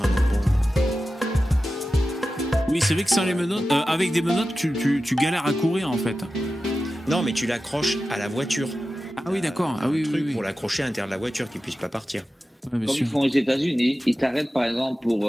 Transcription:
Already playing: marimba D5
0.04 808-style bass A1, synth keys A#3 D4 F4 A4, cross-stick, shaker
0.17 808-style bass A#1, kick, cross-stick, shaker
0.34 shaker
0.46 808-style bass A1, mid tom, shaker
0.63 shaker
0.76 synth keys A3 D4 F4 G4 A4, marimba C5, kick, shaker
0.91 shaker
1.06 shaker
1.21 synth keys A3 D4 F4 G4 A4, cross-stick, shaker
1.35 kick, shaker
1.51 kick, shaker
1.64 synth keys C4 E4 G4 A4, open hi-hat, shaker
1.81 shaker
1.93 synth keys C4 E4 G4 A4, kick, shaker
2.09 shaker
2.23 cross-stick, shaker
2.39 synth keys C4 E4 G4 A4, shaker
2.53 marimba E5, kick, cross-stick, shaker
2.69 shaker
2.82 cross-stick, clap, mid tom, shaker
2.98 shaker
3.11 synth keys A#3 F4 G4 A4, marimba G5
3.57 synth keys A#3 F4 G4 A4
3.70 marimba A5
3.99 synth keys A#3 D4 F4 A4
4.29 synth keys A#3 D4 F4 A4, marimba F5
4.74 synth keys A#3 D4 F4 A4
5.18 marimba G5
5.46 synth keys A3 D4 F4 G4
5.92 synth keys A3 D4 F4 G4
6.35 synth keys A3 C4 E4 G4
6.64 synth keys A3 C4 E4 G4
7.10 synth keys A3 C4 E4 G4
7.81 synth keys A3 A#3 F4 G4

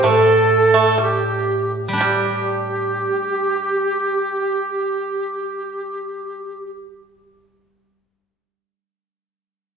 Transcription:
0.03 guzheng A2, pipa A3, xiao C5
0.07 dizi A4, xiao A4
0.74 pipa A3, xiao A4
0.98 pipa G3, xiao G4
1.02 dizi G4
1.88 guzheng G3
1.93 guzheng D4
1.98 pipa G3, guzheng G4, xiao G4, dizi G4

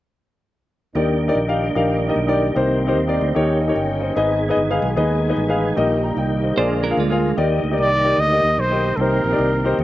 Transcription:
0.95 fingered electric bass D#2, french horn section D#3 G3 A#3 D4, tonewheel organ D#3 A#3 D4 G4, grand piano D#3 D#4 G4 A#4 D5
1.28 grand piano D#4 G4 A#4 D5
1.35 fingered electric bass A#1
1.47 grand piano D#4 G4 A#4 F5
1.75 fingered electric bass A#1, grand piano D#4 G4 A#4 F5
2.08 grand piano D#4 G4 A#4 D#5
2.16 fingered electric bass B1
2.27 grand piano D#4 G4 A#4 D5
2.55 fingered electric bass C2, grand piano C3 D#4 G4 A#4 C5, french horn section D#3 A#3 C4, tonewheel organ C4
2.87 grand piano D#4 G4 A#4 C5
2.96 fingered electric bass D#2
3.08 grand piano D#4 G4 A#4 D5
3.21 fingered electric bass D2
3.35 fingered electric bass D#2, grand piano D#3 D#4 G4 A#4 C#5, french horn section A#3 C#4, tonewheel organ C#4
3.61 grand piano D#5
3.68 grand piano D#4 G4 A#4 C#5
3.75 fingered electric bass G1, grand piano D#5 G5
4.01 grand piano C5 D#5
4.16 fingered electric bass G#1, grand piano G#2 D#4 G#4 B4 D#5, tonewheel organ G#3 B3 G#4, french horn section G#3 B3 D#4
4.49 grand piano D#4 G#4 B4 D#5
4.57 fingered electric bass G1
4.69 grand piano D#4 G#4 B4 F5
4.82 fingered electric bass B1
4.96 fingered electric bass D#2, grand piano D#4 G#4 B4 D#5
5.29 grand piano D#4 G#4 B4 D#5
5.36 fingered electric bass A1
5.48 grand piano D#4 G#4 B4 F5
5.76 fingered electric bass A#1, grand piano A#2 D#4 G4 A#4 D#5, tonewheel organ G3 A#3 G4, french horn section G3 A#3
6.03 grand piano G5 A#5
6.17 fingered electric bass C2, grand piano D#5 G5
6.43 grand piano C5 D#5
6.56 fingered electric bass A#1, grand piano A#2 F4 G#4 A#4 D5, tonewheel organ D3 G#3 F4, french horn section F3 G#3 D4, clean electric guitar C5
6.84 clean electric guitar D4 A#4
6.89 grand piano F4 G#4 A#4 F5
6.97 fingered electric bass D2, clean electric guitar G#3 F4
7.10 grand piano F4 G#4 A#4 F5
7.37 fingered electric bass D#2, tonewheel organ D#3 A#3 D#4 G4, grand piano D#3 D#4 G4 A#4 D5
7.63 fingered electric bass D2
7.71 grand piano D#4 G4 A#4 D5
7.79 fingered electric bass C2, trumpet D5
8.04 grand piano D#4 G4 A#4 D5
8.18 fingered electric bass D2, trumpet D#5
8.31 grand piano D#4 G4 A#4 D#5
8.43 fingered electric bass D#2
8.58 fingered electric bass B1, trumpet C5
8.71 grand piano D#4 G4 A#4 C5
8.96 fingered electric bass C2, tonewheel organ A#3 C4 G4, grand piano D#4 G4, trumpet A4
9.00 grand piano C3 A#4 C5, trumpet A#4
9.24 fingered electric bass A#1
9.32 grand piano D#4 G4 A#4 D5
9.39 fingered electric bass C2
9.64 grand piano D#4 G4 A#4 C5
9.78 fingered electric bass D#2, grand piano D#3, tonewheel organ C#4 G4

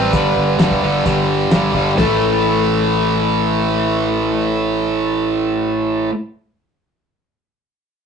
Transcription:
Already playing: overdriven electric guitar C3 G3 C4, electric slide guitar B4
0.13 fingered electric bass G1, overdriven electric guitar G2 D3 G3, kick, closed hi-hat
0.37 fingered electric bass G1
0.59 fingered electric bass G1, overdriven electric guitar G2 D3 G3, snare, closed hi-hat
0.71 kick
0.83 fingered electric bass G1, overdriven electric guitar G2 D3 G3
1.06 fingered electric bass G1, overdriven electric guitar G2 D3 G3, kick, closed hi-hat
1.51 fingered electric bass G1, overdriven electric guitar G2 D3 G3, snare, closed hi-hat
1.74 fingered electric bass G1, overdriven electric guitar G2 D3 G3, kick
1.95 fingered electric bass A1, overdriven electric guitar A2 E3, electric slide guitar A4, snare, floor tom, splash
1.99 overdriven electric guitar A3

